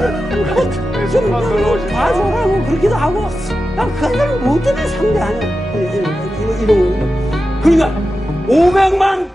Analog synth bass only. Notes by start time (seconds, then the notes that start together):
0.00 D#2
0.31 D#2
0.63 F#2
0.95 A#2
1.27 A#2
1.58 D#2
1.90 D#2
2.22 F#2
2.54 A#2
2.86 A#2
3.18 D#2
3.50 D#2
3.82 F#2
4.14 A#2
4.45 A#2
4.77 D#2
5.09 D#2
5.41 F#2
5.73 A#2
6.05 D#3
6.37 G#2
6.69 G#2
7.01 C3
7.33 D#3
7.64 G#3
7.96 G#3
8.28 D#3
8.60 C#2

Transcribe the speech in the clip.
뭐, 내 손만 더러워진다. 봐줘라 뭐 그렇기도 하고 야, 그 애들은 뭐 때문에 상대하냐 이런, 이런, 이런 거거든. 그러니까 500만